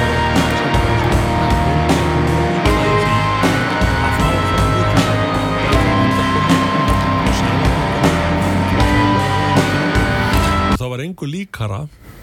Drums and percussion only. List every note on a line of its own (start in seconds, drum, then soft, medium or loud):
0.36 snare medium
0.36 open hi-hat medium
0.74 kick medium
0.74 open hi-hat soft
1.12 kick medium
1.12 open hi-hat medium
1.50 kick medium
1.50 open hi-hat medium
1.89 snare loud
1.89 open hi-hat medium
2.27 open hi-hat medium
2.66 kick loud
2.66 open hi-hat medium
3.05 open hi-hat soft
3.43 snare loud
3.43 open hi-hat medium
3.81 kick medium
3.81 open hi-hat medium
4.20 kick medium
4.20 open hi-hat medium
4.58 kick medium
4.58 open hi-hat medium
4.97 snare loud
4.97 open hi-hat medium
5.34 open hi-hat soft
5.72 kick loud
5.72 open hi-hat medium
6.11 open hi-hat soft
6.49 snare medium
6.49 open hi-hat medium
6.88 kick medium
6.88 open hi-hat medium
7.26 kick medium
7.26 open hi-hat medium
7.65 kick medium
7.65 open hi-hat medium
8.03 snare loud
8.03 open hi-hat medium
8.42 open hi-hat medium
8.80 kick loud
8.80 open hi-hat medium
9.19 open hi-hat soft
9.56 snare loud
9.56 open hi-hat medium
9.95 kick medium
9.95 open hi-hat medium
10.33 kick medium
10.33 open hi-hat medium
10.72 kick medium
10.72 open hi-hat medium